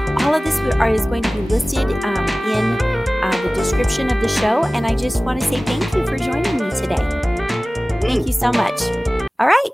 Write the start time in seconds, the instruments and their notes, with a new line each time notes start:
Already playing: analog polysynth F3 C4 D4 E4 G4, alto saxophone G4
0.07 analog synth bass D2, closed hi-hat
0.19 alto saxophone G4, snare, clap, closed hi-hat
0.45 analog synth bass G1, open hi-hat
0.72 analog synth bass D2, kick, closed hi-hat
0.98 analog synth bass C2, kick, closed hi-hat
1.24 analog synth bass A1, snare, clap, closed hi-hat
1.50 analog synth bass F#1, kick, open hi-hat
1.75 analog synth bass G1, analog polysynth G3 A#3 C4 F4 A4, alto saxophone G4, kick, closed hi-hat
2.02 closed hi-hat
2.16 analog synth bass G1, closed hi-hat
2.28 snare, clap, closed hi-hat
2.54 analog synth bass A#1, open hi-hat
2.80 analog synth bass A#1, alto saxophone C5, kick, closed hi-hat
2.94 alto saxophone A#4
3.06 alto saxophone C5, kick, closed hi-hat
3.32 alto saxophone A#4, snare, clap, closed hi-hat
3.46 analog synth bass G1
3.57 analog synth bass G1, analog polysynth G3 A#3 D4 F4 A4, alto saxophone A4, open hi-hat
3.72 analog synth bass F#1, alto saxophone G4, kick
3.84 analog synth bass G1, kick, closed hi-hat
4.10 kick, closed hi-hat
4.24 analog synth bass G1, closed hi-hat
4.36 snare, clap, closed hi-hat
4.62 analog synth bass D2, open hi-hat
4.88 analog synth bass C2, kick, closed hi-hat
5.03 closed hi-hat
5.15 analog synth bass A#1, kick, closed hi-hat
5.40 analog synth bass G1, snare, closed hi-hat
5.55 snare
5.66 analog synth bass A1, snare, open hi-hat
5.81 snare
5.92 analog synth bass A#1, analog polysynth D3 A#3 C4 A4, alto saxophone A4, kick, closed hi-hat
6.06 alto saxophone G4, closed hi-hat
6.18 alto saxophone F4, closed hi-hat
6.32 analog synth bass A#1, closed hi-hat
6.44 snare, clap, closed hi-hat
6.59 alto saxophone D4, closed hi-hat
6.71 analog synth bass C2, alto saxophone C4, open hi-hat
6.85 closed hi-hat
6.97 analog synth bass D2, alto saxophone D4, kick, closed hi-hat
7.11 closed hi-hat
7.23 analog synth bass A#1, alto saxophone F4, kick, closed hi-hat
7.37 alto saxophone G4, closed hi-hat
7.49 analog synth bass A#2, alto saxophone A4, snare, clap, closed hi-hat
7.63 alto saxophone A#4, closed hi-hat
7.75 analog synth bass A#1, closed hi-hat
7.89 analog synth bass A1, alto saxophone F4, kick, closed hi-hat
8.02 analog synth bass A#1, kick, closed hi-hat
8.16 closed hi-hat
8.27 kick, closed hi-hat
8.41 analog synth bass A#2, closed hi-hat
8.53 alto saxophone D5, snare, clap, closed hi-hat
8.67 closed hi-hat
8.80 analog synth bass A#1, alto saxophone A#4, open hi-hat
8.93 closed hi-hat
9.05 analog synth bass C2, alto saxophone A4, kick, closed hi-hat
9.19 alto saxophone G4, closed hi-hat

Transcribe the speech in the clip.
All of this is going to be listed um, in uh, the description of the show. And I just want to say thank you for joining me today. Mm. Thank you so much. All right.